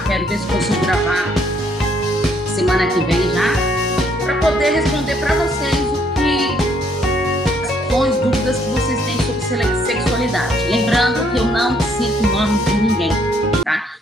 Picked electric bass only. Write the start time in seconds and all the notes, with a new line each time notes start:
0.06 A#1
0.28 A#1
0.49 A#1
0.71 F#1
0.93 G#1
1.26 G#1
1.36 G#1
1.59 G#1
1.80 G#1
2.02 G#1
2.24 G#1
2.46 G#1
2.68 A#1
3.00 A#1
3.11 A#1
3.33 A#1
3.55 A#1
3.76 A#1
3.98 A#1
4.21 C2
4.42 C#2
4.75 C#2
4.86 C#2
5.07 C#2
5.29 C#2
5.51 C#2
5.73 C#2
5.94 F1
6.16 F#1
6.49 F#1
6.59 F#1
6.81 F#1
7.03 F#1
7.25 F#1
7.46 F#1
7.69 F#1
7.90 G#1
8.22 G#1
8.33 G#1
8.55 G#1
8.76 G#1
8.98 G#1
9.20 G#1
9.42 G#1
9.63 A#1
9.96 A#1
10.07 A#1
10.29 A#1
10.50 A#1
10.72 A#1
10.93 A#1
11.15 C2
11.37 C#2
11.70 C#2
12.02 C#2
12.24 C#2
12.45 C#2
12.67 C#2
12.89 F#1
13.10 G#1
13.43 G#1
13.53 G#1